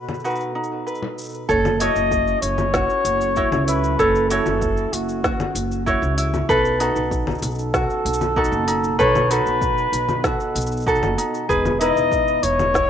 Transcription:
Already playing: ambient pad B2 B3 A4 D#5, ukulele D#4 F#4 A4 B4, flugelhorn B4
0.09 low conga, cabasa
0.14 cabasa
0.20 cabasa
0.24 ukulele D#4 F#4 B4, cabasa
0.30 cabasa
0.35 cabasa
0.40 cabasa
0.55 ukulele D#4
0.64 cabasa
0.87 ukulele B4, cabasa
0.95 cabasa
1.02 low conga
1.18 cabasa
1.21 cabasa
1.24 cabasa
1.26 cabasa
1.29 cabasa
1.32 cabasa
1.34 cabasa
1.49 upright bass F#1, ambient pad F#3, ukulele A4 C#5, kick, cabasa
1.65 low conga, cabasa
1.80 ambient pad C#4, ukulele E4 F#4 C#5, flugelhorn D#5, open hi-hat, cabasa
1.95 upright bass F#1, cabasa
2.08 ambient pad E4, kick, cabasa
2.27 cabasa
2.42 upright bass F#1, flugelhorn C#5, open hi-hat, cabasa
2.58 low conga, cabasa
2.74 ukulele F#4, kick, snare, cabasa
2.90 cabasa
3.05 upright bass F#1, open hi-hat, cabasa
3.21 cabasa
3.36 ukulele E4 F#4 C#5, kick, cabasa
3.52 upright bass C#2, low conga, cabasa
3.68 ukulele E4, flugelhorn B4, open hi-hat, cabasa
3.84 cabasa
3.99 upright bass F#1, ukulele A4 C#5, kick, cabasa
4.15 cabasa
4.30 ukulele E4 F#4 C#5, flugelhorn A4, open hi-hat, cabasa
4.46 upright bass F#1, low conga, cabasa
4.62 kick, cabasa
4.77 cabasa
4.93 upright bass F#1, flugelhorn F#4, open hi-hat, cabasa
5.09 cabasa
5.24 ukulele F#4, kick, snare, cabasa
5.40 low conga, cabasa
5.55 upright bass F#1, open hi-hat, cabasa
5.72 cabasa
5.86 ukulele E4 F#4 C#5, kick, cabasa
6.02 upright bass C#2, cabasa
6.18 ukulele E4, open hi-hat, cabasa
6.34 low conga, cabasa
6.48 upright bass B1, ambient pad B2, ukulele A4 B4, kick, cabasa
6.65 cabasa
6.80 ambient pad B3, ukulele D#4 F#4 A4, open hi-hat
6.96 upright bass B1, cabasa
7.11 kick, cabasa
7.27 low conga, cabasa
7.31 cabasa
7.35 cabasa
7.38 cabasa
7.42 upright bass B1, flugelhorn A4, open hi-hat, cabasa
7.51 cabasa
7.55 cabasa
7.59 cabasa
7.74 ukulele F#4, kick, snare, cabasa
7.90 cabasa
7.97 ambient pad D#5
8.05 upright bass B1, open hi-hat
8.13 cabasa
8.21 low conga, cabasa
8.36 ukulele D#4 F#4 A4, kick
8.44 cabasa
8.52 upright bass F#1, cabasa
8.68 ukulele D#4, open hi-hat, cabasa
8.84 cabasa
8.99 upright bass B1, ukulele A4 B4, flugelhorn C#5, kick, cabasa
9.15 low conga, cabasa
9.30 ukulele D#4 F#4 A4, flugelhorn B4, open hi-hat, cabasa
9.46 upright bass B1, cabasa
9.61 kick, cabasa
9.78 cabasa
9.93 upright bass B1, open hi-hat, cabasa
10.09 low conga, cabasa
10.24 ukulele F#4, flugelhorn A4, kick, snare, cabasa
10.40 cabasa
10.55 upright bass B1, open hi-hat, cabasa
10.61 cabasa
10.67 cabasa
10.72 cabasa
10.77 cabasa
10.80 cabasa
10.82 cabasa
10.87 ukulele D#4 F#4 A4, kick, cabasa
10.95 cabasa
11.02 upright bass F#1, low conga, cabasa
11.18 ukulele D#4, open hi-hat, cabasa
11.35 cabasa
11.49 upright bass E1, ambient pad E3, ukulele G#4 B4, kick, cabasa
11.65 low conga, cabasa
11.80 ukulele D#4 E4 B4, flugelhorn D#5, open hi-hat, cabasa
11.96 upright bass E1, cabasa
12.12 kick, cabasa
12.28 cabasa
12.41 upright bass E1, ambient pad G#4, flugelhorn C#5, open hi-hat, cabasa
12.59 low conga, cabasa
12.74 ukulele E4, kick, snare, cabasa

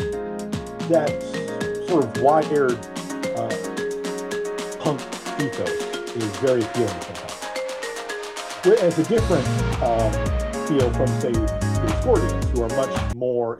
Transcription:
Already playing: supersaw synth F2 D#3 G#3
0.00 marimba G#4
0.12 grand piano G#3 C4 D#4 F4, closed hi-hat
0.39 closed hi-hat
0.53 supersaw synth A#2 C#4, grand piano G#3 A#3 C#4 F4, kick, snare, closed hi-hat, riser
0.67 closed hi-hat
0.80 snare
0.93 grand piano G#3 A#3 C#4 F4, closed hi-hat
1.07 marimba C5, kick, snare, closed hi-hat
1.21 closed hi-hat
1.34 marimba A#4, snare
1.47 grand piano G#3 A#3 C#4 D#4, closed hi-hat
1.61 marimba G#4, kick, snare, closed hi-hat
1.75 closed hi-hat
1.88 grand piano G#3 A#3 C#4 F4, snare
2.02 closed hi-hat
2.15 marimba G#4, kick, snare, closed hi-hat
2.29 grand piano G#3 A#3 C#4 G#4, closed hi-hat
2.42 snare
2.56 closed hi-hat
2.69 supersaw synth G#2 F#3, grand piano F#3 G#3 C#4 D#4, kick, snare, closed hi-hat, shaker
2.83 closed hi-hat, shaker
2.96 snare, open hi-hat, shaker
3.10 grand piano F#3 G#3 C#4 D#4, closed hi-hat, shaker
3.23 marimba C5, kick, snare, closed hi-hat, shaker
3.37 closed hi-hat, shaker
3.50 marimba A#4, snare, open hi-hat, shaker
3.64 grand piano F#3 G#3 C#4 D#4, closed hi-hat, shaker
3.77 marimba G#4, kick, snare, closed hi-hat, shaker
3.91 closed hi-hat, shaker
4.04 grand piano F#3 G#3 C#4 D#4, snare, open hi-hat, shaker
4.18 closed hi-hat, shaker
4.31 marimba G#4, kick, snare, closed hi-hat, shaker
4.45 grand piano F#3 G#3 C#4 D#4, closed hi-hat, shaker
4.58 snare, open hi-hat, shaker
4.72 closed hi-hat, shaker
4.85 supersaw synth F#2 A#3 F4, grand piano F#3 A#3 C#4 F4, kick, snare, closed hi-hat, shaker
4.99 snare, closed hi-hat, shaker
5.13 snare, open hi-hat, shaker
5.26 grand piano F#3 A#3 C#4 F4, snare, closed hi-hat, shaker
5.40 marimba A#4, kick, snare, closed hi-hat, shaker
5.53 snare, closed hi-hat, shaker
5.67 marimba G#4, snare, open hi-hat, shaker
5.80 grand piano F#3 A#3 C#4 F4, snare, closed hi-hat, shaker
5.93 marimba F4, kick, snare, closed hi-hat, shaker
6.07 snare, closed hi-hat, shaker
6.20 grand piano F#3 A#3 C#4 F4, snare, open hi-hat, shaker
6.34 snare, closed hi-hat, shaker
6.47 marimba F4, kick, snare, closed hi-hat, shaker
6.61 grand piano F#3 A#3 C#4 F4, snare, closed hi-hat, shaker
6.74 supersaw synth F2 D#3 G#3, grand piano G#3 C4 D#4 F4, snare, open hi-hat, shaker
6.88 snare, closed hi-hat, shaker
7.02 kick, snare, closed hi-hat, shaker
7.15 snare, closed hi-hat, shaker
7.29 snare, open hi-hat, shaker
7.42 grand piano G#3 C4 D#4 G#4, snare, closed hi-hat, shaker
7.56 marimba C5, kick, snare, closed hi-hat, shaker
7.69 snare, closed hi-hat, shaker
7.83 marimba A#4, snare, open hi-hat, shaker
7.96 grand piano G#3 C4 D#4 F4, snare, closed hi-hat, shaker
8.09 marimba G#4, kick, snare, closed hi-hat, shaker
8.23 snare, closed hi-hat, shaker
8.37 grand piano G#3 C4 D#4 F4, snare, open hi-hat, shaker
8.50 snare, closed hi-hat, shaker
8.64 marimba G#4, snare, closed hi-hat, shaker
8.77 grand piano G#3 C4 D#4 F4, snare, closed hi-hat, shaker
8.91 open hi-hat, shaker
9.04 closed hi-hat, shaker
9.18 fingered electric bass A#1, supersaw synth C#3 G#3 A#3, grand piano G#3 A#3 C#4 F4 G#4, digital synth lead C#5, kick, closed hi-hat, crash, downlifter, shaker
9.31 closed hi-hat, shaker
9.45 fingered electric bass A#2, grand piano G#3 A#3 C#4 F4 A#4, open hi-hat, shaker
9.59 fingered electric bass A#1, digital synth lead A#4, closed hi-hat, shaker
9.72 digital synth lead A#4, kick, snare, clap, closed hi-hat, shaker
9.86 closed hi-hat, shaker
9.99 grand piano G#3 A#3 C#4 F4 G#4, open hi-hat, shaker
10.13 digital synth lead C#5, closed hi-hat, shaker
10.26 digital synth lead D#5, kick, closed hi-hat, shaker
10.40 closed hi-hat, shaker
10.53 grand piano G#3 A#3 C#4 F4 G#4, digital synth lead C#5, open hi-hat, shaker
10.67 closed hi-hat, shaker
10.80 fingered electric bass A#2, kick, snare, clap, closed hi-hat, shaker
10.94 grand piano G#3 A#3 C#4 F4 G#4, closed hi-hat, shaker
11.07 open hi-hat, shaker
11.21 closed hi-hat, shaker
11.34 fingered electric bass G#1, supersaw synth F#3 C#4, grand piano G#3 C#4 D#4 F#4 G#4, digital synth lead D#5, kick, closed hi-hat, shaker
11.48 closed hi-hat, shaker
11.61 fingered electric bass G#2, grand piano G#3 C#4 D#4 F#4 G#4, open hi-hat, shaker
11.75 fingered electric bass G#1, digital synth lead D#5, closed hi-hat, shaker
11.89 kick, snare, clap, closed hi-hat, shaker
12.02 closed hi-hat, shaker
12.15 grand piano G#3 C#4 D#4 F#4 A#4, digital synth lead C#5, open hi-hat, shaker
12.29 closed hi-hat, shaker
12.42 kick, closed hi-hat, shaker
12.56 closed hi-hat, shaker
12.69 grand piano G#3 C#4 D#4 F#4 G#4, digital synth lead C#5, open hi-hat, shaker
12.83 closed hi-hat, shaker
12.96 fingered electric bass G#2, kick, snare, clap, closed hi-hat, shaker
13.10 closed hi-hat, shaker

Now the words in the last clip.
that sort of wired uh, punk ethos is very appealing sometimes. Well, It's a different um, feel from, say, the Discordians, who are much more